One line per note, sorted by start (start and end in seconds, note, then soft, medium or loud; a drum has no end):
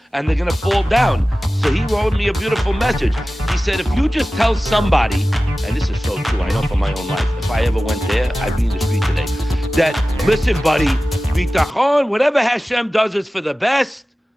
0.27 0.35 D2 loud
0.27 0.31 D2 loud
0.27 11.70 D4 medium
0.27 kick loud
0.50 0.54 D2 loud
0.50 11.70 A4 medium
0.50 open hi-hat loud
0.62 0.68 F#2 medium
0.73 kick loud
0.73 clap loud
0.85 1.36 D1 medium
0.85 0.89 D2 medium
0.85 11.70 A5 medium
0.96 1.10 C3 medium
0.96 open hi-hat medium
1.09 1.17 D2 loud
1.19 kick loud
1.32 1.35 G2 medium
1.42 1.47 D2 loud
1.42 1.82 G2 loud
1.42 open hi-hat loud
1.65 kick loud
1.65 clap loud
1.78 1.87 D3 medium
1.89 1.96 C2 loud
1.89 open hi-hat medium
2.01 2.04 A2 medium
2.01 kick medium
2.12 2.19 D2 loud
2.12 2.16 F#2 medium
2.12 kick loud
2.24 2.28 G2 medium
2.35 2.39 D2 loud
2.35 open hi-hat loud
2.47 2.53 D3 medium
2.57 2.62 D2 loud
2.57 kick loud
2.57 clap loud
2.70 3.09 D1 medium
2.70 2.82 C2 medium
2.81 2.91 D3 loud
2.81 cross-stick medium
2.81 open hi-hat medium
2.93 2.97 D3 loud
3.04 3.11 D2 medium
3.04 kick loud
3.16 3.23 A1 medium
3.16 3.22 D3 medium
3.16 clap soft
3.27 open hi-hat loud
3.39 3.53 A1 loud
3.39 3.45 D3 medium
3.50 kick loud
3.50 clap loud
3.62 3.69 C2 medium
3.73 3.77 F#2 medium
3.73 open hi-hat medium
3.86 3.92 D2 medium
3.86 3.94 D2 loud
3.86 kick medium
3.96 4.04 D2 loud
3.96 4.00 D2 loud
3.96 kick loud
4.19 4.23 D2 medium
4.19 open hi-hat loud
4.32 4.38 F#2 medium
4.42 kick loud
4.42 clap loud
4.55 5.05 D1 medium
4.55 4.58 D2 medium
4.66 4.79 C3 medium
4.66 open hi-hat medium
4.78 4.87 D2 loud
4.89 kick loud
5.01 5.04 G2 medium
5.12 5.16 D2 loud
5.12 5.51 G2 loud
5.12 open hi-hat loud
5.34 kick loud
5.34 clap loud
5.47 5.56 D3 medium
5.58 5.65 C2 medium
5.58 open hi-hat medium
5.70 5.74 A2 medium
5.70 kick medium
5.81 5.88 D2 loud
5.81 5.85 F#2 loud
5.81 kick loud
5.93 5.97 G2 medium
6.04 6.08 D2 loud
6.04 open hi-hat loud
6.16 6.22 D3 medium
6.27 6.31 D2 loud
6.27 kick loud
6.27 clap loud
6.39 6.78 D1 medium
6.39 6.52 C2 medium
6.50 6.60 D3 loud
6.50 cross-stick medium
6.50 open hi-hat medium
6.62 6.66 D3 loud
6.73 6.80 D2 medium
6.73 kick loud
6.85 6.91 D3 medium
6.85 clap soft
6.96 open hi-hat loud
7.09 7.15 D3 medium
7.19 kick loud
7.19 clap loud
7.32 7.59 A1 loud
7.42 7.46 F#2 medium
7.42 open hi-hat medium
7.55 7.64 D2 loud
7.55 kick medium
7.66 7.73 D2 loud
7.66 7.70 D2 loud
7.66 kick loud
7.66 shaker soft
7.78 shaker soft
7.89 7.93 D2 loud
7.89 open hi-hat loud
7.89 shaker medium
8.01 8.07 F#2 medium
8.01 shaker soft
8.11 kick loud
8.11 clap loud
8.11 shaker soft
8.24 8.74 D1 medium
8.24 8.28 D2 medium
8.24 shaker soft
8.35 8.49 C3 medium
8.35 open hi-hat medium
8.35 shaker medium
8.47 8.56 D2 loud
8.47 shaker soft
8.58 kick loud
8.58 shaker soft
8.70 8.74 G2 medium
8.70 shaker soft
8.81 8.85 D2 loud
8.81 9.20 G2 loud
8.81 open hi-hat loud
8.81 shaker medium
8.93 shaker soft
9.03 kick loud
9.03 clap loud
9.03 shaker soft
9.16 9.25 D3 medium
9.16 shaker soft
9.27 9.35 C2 loud
9.27 open hi-hat medium
9.27 shaker medium
9.39 9.43 A2 medium
9.39 kick medium
9.39 shaker soft
9.50 9.58 D2 loud
9.50 9.54 F#2 loud
9.50 kick loud
9.50 shaker soft
9.62 9.66 G2 medium
9.62 shaker soft
9.73 9.77 D2 loud
9.73 open hi-hat loud
9.73 shaker medium
9.85 9.91 D3 medium
9.85 shaker soft
9.96 10.00 D2 loud
9.96 kick loud
9.96 clap loud
9.96 shaker soft
10.09 10.47 D1 medium
10.09 10.21 C2 medium
10.09 shaker soft
10.19 10.29 D3 loud
10.19 cross-stick medium
10.19 open hi-hat medium
10.19 shaker medium
10.32 10.35 D3 loud
10.32 shaker soft
10.42 10.49 D2 medium
10.42 kick loud
10.42 shaker soft
10.54 10.61 A1 medium
10.54 10.61 D3 medium
10.54 clap soft
10.54 shaker soft
10.65 open hi-hat loud
10.65 shaker medium
10.78 10.91 A1 medium
10.78 10.84 D3 medium
10.78 shaker soft
10.88 kick loud
10.88 clap loud
10.88 shaker soft
11.01 11.07 C2 medium
11.01 shaker soft
11.12 11.16 F#2 medium
11.12 open hi-hat medium
11.12 shaker medium
11.24 11.33 D2 loud
11.24 11.31 D2 medium
11.24 kick medium
11.24 shaker soft
11.35 11.39 D2 loud
11.35 11.42 D2 loud
11.35 kick loud
11.35 shaker soft
11.47 shaker soft
11.58 11.62 D2 loud
11.58 open hi-hat loud
11.58 shaker medium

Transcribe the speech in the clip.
and they're going to fall down. So he wrote me a beautiful message. He said, if you just tell somebody, and this is so true, I know from my own life, if I ever went there, I'd be in the street today, that, listen, buddy, bitachon, whatever Hashem does is for the best.